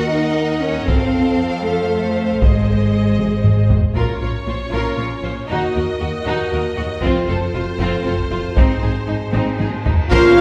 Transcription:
Already playing: D#2 A#4 D#5 F#5
0.11 D#4
0.63 C#4
0.87 F2 C4 A4 C5 F5, taiko
1.65 A3
2.42 G#1 G#3 G#4 D#5, taiko
3.19 taiko low-mid
3.44 taiko low-mid
3.70 taiko low
3.95 A#1 A#2 C#4 F4 A#4 C#5, taiko
4.21 A#1 A#2 F4 C#5
4.46 A#1 A#2 F4 C5
4.72 A#1 A#2 F4 A#4
4.97 A#1 A#2 F4 C#5
5.23 A#1 A#2 F4 C5
5.48 D#2 A#3 D#4 F#4 A#4 D#5
5.75 D#2 F#4 A#4
6.00 D#2 F#4
6.24 D#2 D#4 F#4
6.51 D#2 F#4 A#4
6.76 D#2 F#4
7.01 F1 F2 C4 F4 A4 C5, taiko
7.28 F1 F2 F4 A4
7.54 F1 F2 F4
7.79 F1 F2 C4 F4
8.05 F1 F2 F4 A4
8.19 taiko
8.31 F1 F2 F4
8.57 G#1 G#2 C4 D#4 G#4, taiko
8.82 G#1 G#2 D#4 G#4
9.07 G#1 G#2 D#4
9.33 G#1 G#2 C4 D#4, taiko high
9.58 G#1 G#2 D#4 G#4, taiko high
9.84 G#1 G#2 D#4, taiko low
10.09 A#1 A#2 F4 A#4 C5 C#5 F5, taiko, tam-tam
10.35 A#1 C#5 F5

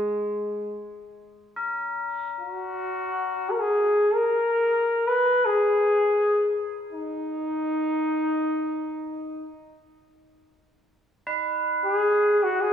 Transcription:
Already playing: G#3
1.56 A#4
2.40 F#4
3.51 A#4
3.60 G#4
4.14 A#4
5.07 B4
5.45 G#4
6.92 D#4
11.27 B4
11.85 G#4
12.43 F#4
12.61 G#4

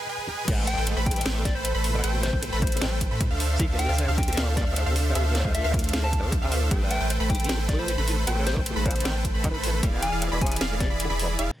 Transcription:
0.09 G#3 G#4 B4 G#5
0.28 G#3 G#4 B4 G#5
0.48 A1 A3 A4 B4 C5 G5, kick, closed hi-hat, crash
0.67 G5, closed hi-hat
0.77 A1 A3 A4 B4 C5 G5
0.87 closed hi-hat
0.97 A1 A3 A4 B4 C5 B5
1.06 G5, kick, closed hi-hat
1.11 closed hi-hat
1.16 G5, closed hi-hat
1.21 closed hi-hat
1.26 A1 A3 A4 B4 C5 G5, snare, closed hi-hat
1.45 D5, kick, snare, closed hi-hat
1.55 A1 A3 A4 B4 C5 B5
1.65 closed hi-hat
1.75 A1 A3 A4 B4 C5 B5
1.84 open hi-hat
2.04 A1 A3 A4 B4 C5 G5, closed hi-hat
2.23 C5, snare, closed hi-hat
2.33 A1 A3 A4 B4 C5 G5, kick
2.43 closed hi-hat
2.52 A1 A3 A4 B4 C5 B5
2.62 C5, kick, closed hi-hat
2.67 closed hi-hat
2.72 closed hi-hat
2.77 closed hi-hat
2.82 A1 A3 A4 B4 C5 G5, snare, closed hi-hat
3.01 kick, closed hi-hat
3.11 A2 A3 A4 B4 C5 B5
3.21 kick, closed hi-hat
3.30 D2 D4 A4 C5 E5 F5
3.40 open hi-hat
3.59 D2 D4 A4 C5 E5 F5, kick, closed hi-hat
3.79 G5, closed hi-hat
3.89 D2 D4 A4 C5 E5 F5
3.98 closed hi-hat
4.08 D2 D4 A4 C5 E5 F5
4.18 G5, kick, closed hi-hat
4.23 closed hi-hat
4.28 G5, closed hi-hat
4.33 closed hi-hat
4.37 D2 D4 A4 C5 E5 F5, snare, closed hi-hat
4.57 D5, kick, snare, closed hi-hat
4.67 D2 D4 A4 C5 E5 F5
4.76 closed hi-hat
4.86 D2 D4 A4 C5 E5 F5
4.96 open hi-hat
5.15 D2 D4 A4 C5 E5 F5, closed hi-hat
5.35 snare, closed hi-hat
5.45 D2 D4 A4 C5 E5 F5, kick
5.55 E5, closed hi-hat
5.64 D2 D4 A4 C5 E5 F5
5.74 kick, closed hi-hat
5.79 closed hi-hat
5.84 closed hi-hat
5.89 closed hi-hat
5.93 D2 D4 A4 C5 E5 F5, snare, closed hi-hat
6.04 A5
6.13 kick, closed hi-hat
6.23 D2 D4 A4 C5 E5 F5
6.32 kick, closed hi-hat
6.42 D2 D4 A4 C5 E5 F5
6.52 open hi-hat
6.71 A1 A3 A4 B4 C5 G5, kick, closed hi-hat
6.91 G5, closed hi-hat
7.00 A1 A3 A4 B4 C5 G5
7.10 closed hi-hat
7.20 A1 A3 A4 B4 C5 B5
7.30 G5, kick, closed hi-hat
7.35 closed hi-hat
7.40 G5, closed hi-hat
7.44 closed hi-hat
7.49 A1 A3 A4 B4 C5 G5, snare, closed hi-hat
7.69 D5, kick, snare, closed hi-hat
7.79 A1 A3 A4 B4 C5 B5
7.88 closed hi-hat
7.98 A1 A3 A4 B4 C5 B5
8.08 open hi-hat
8.27 A1 A3 A4 B4 C5 G5, closed hi-hat
8.47 C5, snare, closed hi-hat
8.56 A1 A3 A4 B4 C5 G5, kick
8.66 closed hi-hat
8.76 A1 A3 A4 B4 C5 B5
8.86 C5, kick, closed hi-hat
8.91 closed hi-hat
8.96 closed hi-hat
9.00 closed hi-hat
9.05 A1 A3 A4 B4 C5 G5, snare, closed hi-hat
9.24 kick, closed hi-hat
9.34 A1 A3 A4 B4 C5 B5
9.44 kick, closed hi-hat
9.54 A1 A3 A4 B4 C5 B5
9.64 open hi-hat
9.83 E1 E3 E4 G#4 D5 F5, kick, closed hi-hat
10.02 G#5, closed hi-hat
10.12 E1 E3 E4 G#4 D5 F5
10.22 closed hi-hat
10.32 E1 E3 E4 G#4 D5 B5
10.41 G#5, kick, closed hi-hat
10.46 closed hi-hat
10.51 G#5, closed hi-hat
10.56 closed hi-hat
10.61 E1 E3 E4 G#4 D5 F5, snare, closed hi-hat
10.80 D5, kick, snare, closed hi-hat
10.90 E1 E3 E4 G#4 D5 B5
11.00 closed hi-hat
11.10 E1 E3 E4 G#4 D5 B5
11.20 open hi-hat
11.39 E1 E3 E4 G#4 D5 F5, closed hi-hat

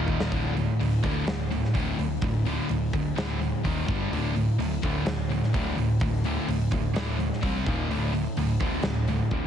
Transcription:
Already playing: D#1 D#2 A#2 D#3 D#4 A#4 F5
0.08 kick
0.20 snare
0.32 D1 D2 A2 D3, kick, open hi-hat
0.55 D2 A2, open hi-hat
0.80 D1 D2 A2, open hi-hat
1.03 D2 A2 D3, kick, open hi-hat
1.26 D1 D2 A2, snare, open hi-hat
1.50 D2 A2, open hi-hat
1.65 snare
1.74 D1 D2 A2 D3, kick, open hi-hat
1.99 D1 D2 A2, open hi-hat
2.22 D1 D2 A2, kick, open hi-hat
2.45 D2 A2 D3, open hi-hat
2.69 D1 D2 A2, open hi-hat
2.93 D2 A2, kick, open hi-hat
3.15 D1 D2 A2 D3, snare, open hi-hat
3.40 D2 A2, open hi-hat
3.64 D#1 D#2 A#2 D#3, kick, open hi-hat
3.86 G1 G2 D3 G3, kick, open hi-hat
4.11 D1 D2 A2 D3, open hi-hat
4.34 D2 A2, open hi-hat
4.59 D1 D2 A2, open hi-hat
4.82 D2 A2 D3, kick, open hi-hat
5.06 D1 D2 A2, snare, open hi-hat
5.29 D2 A2, open hi-hat
5.44 snare
5.53 D1 D2 A2 D3, kick, open hi-hat
5.77 D1 D2 A2, open hi-hat
6.00 D1 D2 A2, kick, open hi-hat
6.24 D2 A2 D3, open hi-hat
6.48 D1 D2 A2, open hi-hat
6.71 D2 A2, kick, open hi-hat
6.94 D1 D2 A2 D3, snare, open hi-hat
7.19 D2 A2, open hi-hat
7.33 snare
7.41 C2 C3 G3 C4, kick, open hi-hat
7.66 D#1 D#2 A#2 D#3, kick, open hi-hat
7.89 D1 D2 A2 D3, open hi-hat
8.13 D2 A2, open hi-hat
8.37 D1 D2 A2, open hi-hat
8.60 D2 A2 D3, kick, open hi-hat
8.83 D1 D2 A2, snare, open hi-hat
9.08 D2 A2, open hi-hat
9.31 D1 D2 A2 D3, kick, open hi-hat

